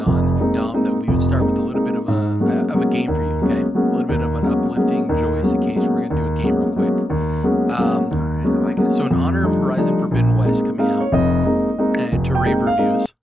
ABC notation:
X:1
M:3/4
L:1/8
Q:"Swing" 1/4=179
K:Cphr
V:1 name="Grand piano"
z6 | z6 | [K:G#dor] z6 | z6 |
z6 | z6 | z6 | z6 |
z6 | z6 | [K:Cphr] z4 f d | e6 |
z g2 f3 |]
V:2 name="Grand piano"
[F,,,F,,]2 [A,B,CE] z [A,B,CE] z | [F,,,F,,]2 [A,B,CE] z [A,B,CE] z | [K:G#dor] G,,2 [F,G,A,B,C] z [F,G,A,B,C] z | D,,2 [F,G,A,B,C] z [F,G,A,B,C] z |
D,,2 [F,G,A,B,C] z [F,G,A,B,C] z | [D,,D,]2 [F,G,A,B,C] z [F,G,A,B,C] z | D,,2 [F,G,A,B,C] z [F,G,A,B,C] z | D,,2 [F,G,A,B,C] z [F,G,A,B,C] z |
D,,2 [F,G,A,B,C] z [F,G,A,B,C] z | =F,,2 [=F,=G,=A,=D_E] z [F,G,A,DE] z | [K:Cphr] B,,,2 [A,B,CE] z [A,B,CE] z | [F,,,F,,]2 [A,B,CE] z [A,B,CE] z |
F,,,2 [A,B,CE] z [A,B,CE] z |]